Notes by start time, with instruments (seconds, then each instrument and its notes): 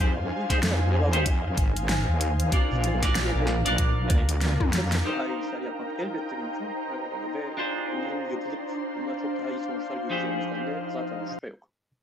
Already playing: ambient pad C5 F5 G#5
0.00 wobble bass F2, ambient pad D#4, clean electric guitar G#4 C5, kick, closed hi-hat
0.50 clean electric guitar D#4 G4 G#4 C5, kick, snare, closed hi-hat
0.63 wobble bass F2, snare, closed hi-hat
1.06 wobble bass E2
1.13 clean electric guitar D#4 G4 G#4 C5, closed hi-hat
1.26 wobble bass F2, kick, closed hi-hat
1.57 wobble bass G#1, kick, closed hi-hat
1.76 closed hi-hat
1.89 snare, closed hi-hat
2.08 wobble bass D#2
2.21 closed hi-hat
2.40 closed hi-hat
2.52 clean electric guitar D4 F4 A#4 D5, ambient pad D4, kick, closed hi-hat
2.64 ambient pad A#4
2.71 wobble bass A#1
2.84 closed hi-hat
3.03 clean electric guitar D4 F4 A#4 D5, kick, snare, closed hi-hat
3.15 snare, closed hi-hat
3.34 wobble bass A#1
3.47 snare
3.65 wobble bass A#1, clean electric guitar D4 F4 A#4 D5, ambient pad A#5, closed hi-hat
3.78 kick, closed hi-hat
4.10 wobble bass D2, kick, closed hi-hat
4.29 closed hi-hat
4.41 snare, closed hi-hat
4.60 wobble bass F2, kick, high tom
4.73 snare, closed hi-hat
4.92 snare, closed hi-hat
5.04 clean electric guitar D#4 G4 A#4 C5, ambient pad D#4
5.27 ambient pad G5
5.45 ambient pad C5
7.57 clean electric guitar D4 F4 G#4 C5, ambient pad D4
8.66 ambient pad F5
10.10 clean electric guitar F3 D#4 G4 G#4 C5, ambient pad D#4